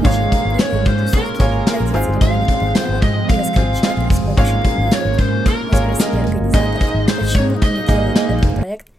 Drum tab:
HH |xxxxxxxx|xxxxxxxo|xxxxxxxx|xxxxxxxx|
TB |--x---x-|--x---x-|--x---x-|--x---x-|
SD |--o---o-|--o---o-|--o---o-|--o---o-|
BD |oo-ooo--|oo-ooo-o|oo-ooo--|oo-ooo-o|